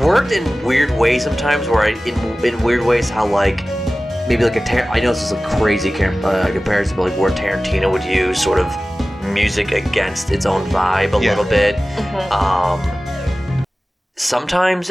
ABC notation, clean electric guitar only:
X:1
M:4/4
L:1/16
Q:1/4=140
K:B
V:1 name="Clean electric guitar"
[B,,B]2 D2 B2 B,2 D2 B,2 B2 D2 | [E,G]2 E2 G2 B,2 E2 B,2 G2 E2 | [F,,A]2 C2 A2 A,2 C2 A,2 G A D,2 | [D,F]2 C D F2 A,2 C D A,2 F2 D2 |
[B,,F]2 D2 F2 B,2 D2 B,2 F2 D2 | [E,G]2 E2 G2 B,2 E2 B,2 F G E2 | [F,,A]2 C2 A2 A,2 C2 A,2 A2 C,2 | [C,G]2 ^E2 G2 C2 E2 C2 G2 E2 |]